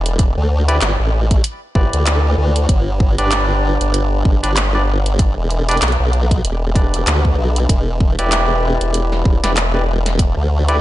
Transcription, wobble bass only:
0.00 0.35 E1 loud
0.37 0.80 D2 loud
0.82 0.97 G1 loud
1.00 1.42 A1 medium
1.75 1.91 G1 medium
1.93 2.36 D2 loud
2.38 2.67 D2 medium
2.69 3.16 G1 medium
3.18 3.78 G1 loud
3.81 4.23 G1 loud
4.25 4.41 G1 medium
4.43 5.34 G1 loud
5.37 5.80 E1 medium
5.82 5.97 B1 medium
6.00 6.42 B1 loud
6.45 7.05 E1 medium
7.07 7.36 D2 medium
7.38 7.67 B1 medium
7.69 8.16 E1 loud
8.18 8.78 E1 loud
8.81 9.23 E1 loud
9.26 9.41 E1 medium
9.44 10.34 E1 loud
10.37 10.79 D2 medium

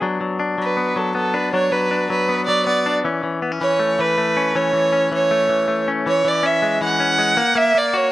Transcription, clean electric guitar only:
0.00 0.20 F#3 medium
0.00 0.77 B3 medium
0.00 0.38 D4 medium
0.21 0.57 F#3 medium
0.40 1.33 D4 medium
0.58 0.95 F#3 medium
0.77 1.14 B3 medium
0.96 1.52 F#3 medium
1.15 2.28 B3 medium
1.34 1.53 D4 medium
1.53 1.71 F#3 medium
1.53 1.90 D4 medium
1.72 2.09 F#3 medium
1.91 2.85 D4 medium
2.10 2.47 F#3 medium
2.29 2.66 B3 medium
2.48 3.04 F#3 medium
2.67 3.08 B3 medium
2.86 3.05 D4 medium
3.04 3.23 E3 medium
3.04 3.42 C#4 medium
3.23 3.61 E3 medium
3.42 3.52 B3 medium
3.52 4.36 C#4 medium
3.61 3.99 E3 medium
3.80 4.16 A3 medium
3.99 4.55 E3 medium
4.18 5.30 A3 medium
4.37 4.55 C#4 medium
4.55 4.73 E3 medium
4.55 4.92 C#4 medium
4.73 5.11 E3 medium
4.92 5.87 C#4 medium
5.12 5.48 E3 medium
5.31 5.67 A3 medium
5.49 6.05 E3 medium
5.68 6.10 A3 medium
5.88 6.43 C#4 medium
6.06 6.24 E3 medium
6.25 6.80 E3 medium
6.43 6.99 C#4 medium
6.62 7.17 G#3 medium
6.81 7.42 E3 medium
7.00 7.42 C#4 medium
7.18 7.37 G#3 medium
7.37 7.54 A#3 medium
7.55 7.74 A#3 medium
7.75 8.12 A#3 medium
7.94 8.12 F#4 medium

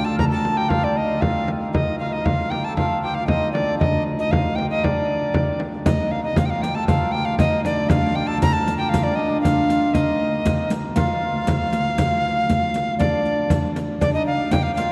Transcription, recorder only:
0.05 0.18 A5 loud
0.19 0.25 A#5 loud
0.31 0.59 A5 medium
0.57 0.71 G5 loud
0.69 0.85 F5 medium
0.84 0.98 D5 medium
0.97 1.23 D#5 medium
1.21 1.50 F5 loud
1.73 1.98 D#5 medium
1.99 2.14 F5 medium
2.13 2.27 D#5 medium
2.25 2.52 F5 medium
2.50 2.66 G5 medium
2.64 2.76 A5 medium
2.77 3.01 F5 medium
3.03 3.16 G5 medium
3.14 3.26 F5 medium
3.27 3.52 D#5 medium
3.53 3.77 D5 medium
3.79 4.03 D#5 medium
4.19 4.33 D#5 medium
4.31 4.57 F5 medium
4.55 4.69 G5 medium
4.70 4.85 D#5 medium
4.84 5.60 D5 medium
5.86 6.13 D#5 medium
6.11 6.23 F5 medium
6.24 6.39 D#5 medium
6.38 6.47 F5 medium
6.45 6.51 G5 medium
6.50 6.63 F5 medium
6.62 6.76 G5 medium
6.75 6.87 A5 medium
6.88 7.13 F5 medium
7.12 7.27 G5 loud
7.25 7.38 F5 loud
7.39 7.63 D#5 loud
7.65 7.91 D5 medium
7.89 8.17 F5 loud
8.15 8.29 G5 loud
8.27 8.41 A5 loud
8.42 8.54 A#5 loud
8.53 8.77 A5 loud
8.78 8.91 G5 medium
8.89 9.05 F5 loud
9.03 9.17 D5 medium
9.15 9.40 D#5 medium
9.41 9.96 F5 loud
9.94 10.71 D#5 medium
10.95 12.95 F5 loud
12.99 13.71 D5 medium
14.01 14.12 D5 medium
14.14 14.25 D#5 medium
14.26 14.53 F5 loud
14.52 14.64 G5 loud
14.63 14.74 F5 loud
14.75 14.91 F5 medium

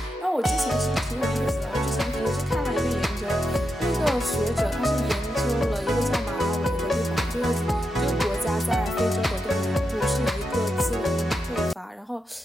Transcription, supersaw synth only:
0.45 2.50 C#3 medium
0.45 2.50 A3 medium
0.45 4.55 F#4 medium
2.52 4.57 E3 medium
2.52 4.57 G#3 medium
4.59 6.38 C#3 medium
4.59 6.38 B3 medium
4.59 6.38 E4 medium
6.40 8.70 E3 medium
6.40 8.70 G#3 medium
6.40 11.73 F#4 medium
8.73 10.78 C#3 medium
8.73 10.78 A3 medium
10.80 11.73 E3 medium
10.80 11.73 G#3 medium

